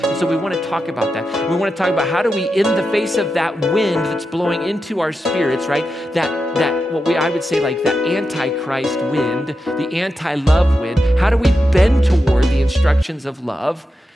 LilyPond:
<<
  \new Staff \with { instrumentName = "Synth pluck" } { \time 4/4 \key cis \minor \tempo 4 = 92 cis''16 r8 b'8 r16 cis''8 b'16 r8 cis''16 b'16 r16 cis''16 r16 | cis''16 r8 b'8 r16 b'8 r2 | cis''16 r8 b'8 r16 cis''8 b'16 r8 cis''16 b'16 r16 gis'16 r16 | b'16 r8 b'8 r16 cis''8 r2 |
cis''16 r8 b'8 r16 cis''8 b'16 r8 cis''16 b'16 r16 cis''16 r16 | }
  \new Staff \with { instrumentName = "Grand piano" } { \time 4/4 \key cis \minor <cis' e' gis' cis''>4. <cis' e' gis' cis''>8 <cis' e' gis' cis''>16 r8 <cis' e' gis' cis''>16 r4 | <cis' e' a' b'>4. <cis' e' a' b'>8 <cis' e' a' b'>16 r8 <cis' e' a' b'>16 r4 | <b e' gis' b'>4. <b e' gis' b'>8 <b e' gis' b'>16 r8 <b e' gis' b'>16 r4 | <b dis' fis' b'>4. <b dis' fis' b'>8 <b dis' fis' b'>16 r8 <b dis' fis' b'>16 r4 |
<cis' e' gis' cis''>4. <cis' e' gis' cis''>8 <cis' e' gis' cis''>16 r8 <cis' e' gis' cis''>16 r4 | }
  \new Staff \with { instrumentName = "Sub bass" } { \clef bass \time 4/4 \key cis \minor r1 | r1 | r1 | r1 |
cis,8 r16 b,,8. cis,8 cis,8. b,,8. cis,8 | }
  \new DrumStaff \with { instrumentName = "Drums" } \drummode { \time 4/4 r4 r4 r4 r4 | r4 r4 r4 r4 | r4 r4 r4 r4 | r4 r4 r4 r4 |
bd8. bd16 r8 <bd sn>8 bd8 sn16 <bd ss>16 sn4 | }
>>